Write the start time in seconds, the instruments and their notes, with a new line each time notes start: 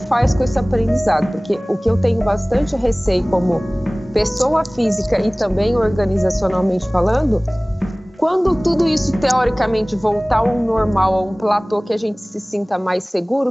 Already playing: grand piano A#2 B2 F#3 G#3 D#4, upright piano D#5
0.18 grand piano A2 E3, kick
0.22 fingered electric bass F#1, grand piano F#3 G#3, closed hi-hat
0.27 grand piano C#4
0.55 fingered electric bass F#1, closed hi-hat
0.75 snare
0.88 upright piano D#5, closed hi-hat
1.22 snare, closed hi-hat
1.39 closed hi-hat
1.53 upright piano C#5, open hi-hat
1.87 fingered electric bass F#2, closed hi-hat
2.20 fingered electric bass F#1, upright piano E5, closed hi-hat
2.53 fingered electric bass G#1, snare, closed hi-hat
2.86 fingered electric bass F#1, closed hi-hat
3.05 fingered electric bass G1
3.16 fingered electric bass G#1, grand piano B2 F#3, closed hi-hat
3.20 grand piano A#2 G#3
3.24 grand piano D#4
3.52 upright piano C#5, closed hi-hat
3.71 fingered electric bass F#1
3.86 snare, closed hi-hat
4.17 fingered electric bass G#1, upright piano B4, closed hi-hat
4.53 closed hi-hat
4.83 upright piano D#5, closed hi-hat
5.03 fingered electric bass G#1
5.17 snare, closed hi-hat
5.46 grand piano A2 E3
5.50 fingered electric bass F#1, grand piano F#3 G#3, closed hi-hat
5.54 grand piano C#4
5.83 fingered electric bass F#1, closed hi-hat
6.02 snare
6.16 upright piano D#5, closed hi-hat
6.34 fingered electric bass G#1
6.49 snare, closed hi-hat
6.80 fingered electric bass A1, upright piano C#5, closed hi-hat
7.17 closed hi-hat
7.47 upright piano E5, closed hi-hat
7.67 fingered electric bass F#1
7.80 snare, closed hi-hat
8.14 closed hi-hat
8.44 fingered electric bass G#1, grand piano B2 F#3, closed hi-hat
8.48 grand piano A#2 G#3
8.52 grand piano D#4
8.79 upright piano C#5, closed hi-hat
8.98 fingered electric bass F#1
9.13 snare, closed hi-hat
9.44 fingered electric bass G#1, upright piano B4, closed hi-hat
9.80 closed hi-hat
10.11 upright piano D#5, closed hi-hat
10.30 fingered electric bass G#1
10.44 snare, closed hi-hat
10.73 grand piano A2 E3
10.78 fingered electric bass F#1, grand piano F#3 G#3, closed hi-hat
10.82 grand piano C#4